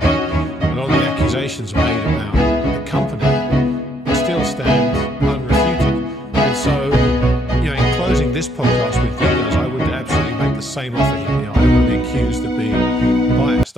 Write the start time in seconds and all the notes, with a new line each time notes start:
0.01 D#2 D#3 C#4 F#4 D#5
0.31 D#2 D#3 C#4 E4 C#5
0.60 D#2 D#3 C#4 F#4 D#5
0.88 D#2 D#3 C#4 F#4 D#5
1.19 D#2 D#3 C#4 E4 F#4 C#5
1.76 D#2 D#3 C#4 F#4 D#5
2.05 D#2 D#3 C#4 E4 C#5
2.34 C#2 C#3 B3 E4 G#4 E5, taiko
2.63 C#2 C#3 B3 F#4 D#5
2.93 C#2 C#3 B3 G#4 E5
3.21 C#2 C#3 B3 G#4 E5
3.48 C#2 C#3 B3 E4 F#4 D#5
3.52 B3
4.07 C#2 C#3 B3 G#4 E5
4.36 C#2 C#3 B3 F#4 D#5
4.65 C#2 C#3 B3 E4 G#4 E5
4.93 C#2 C#3 B3 F#4 D#5
5.21 C#2 C#3 B3 G#4 E5
5.50 C#2 C#3 B3 G#4 E5
5.78 C#2 C#3 B3 E4 F#4 D#5
6.34 C#2 C#3 B3 G#4 E5
6.64 C#2 C#3 B3 F#4 D#5
6.92 B1 B2 B3 G#4 D#5, taiko
7.21 B1 B2 B3 F#4 C#5
7.49 B1 B2 B3 G#4 D#5
7.77 B1 B2 B3 G#4 D#5
8.05 B1 B2 B3 F#4 G#4 C#5
8.64 B1 B2 B3 G#4 D#5
8.91 B1 B2 B3 F#4 C#5
9.19 D#3 C#4 F#4
9.23 D#2 D#5
9.49 D#2 D#3 C#4 E4 C#5
9.78 D#3 C#4 F#4 D#5
9.82 D#2
10.08 D#2 D#3 C#4 F#4 D#5
10.38 C#2 C#3 C#4 E4 F#4 D#5
10.96 C#3 C#4 G#4 E5
11.00 C#2
11.24 C#3 C#4 F#4 D#5
11.30 C#2
11.55 B1 B2 B3 D#4 B4 F#5, taiko
11.86 B1 B2 D#4
12.14 B1 B2 B3
12.72 B1 B2 D#4
13.00 B1 B2 D#4
13.29 B1 B2 B3
13.58 B1 B2 D#4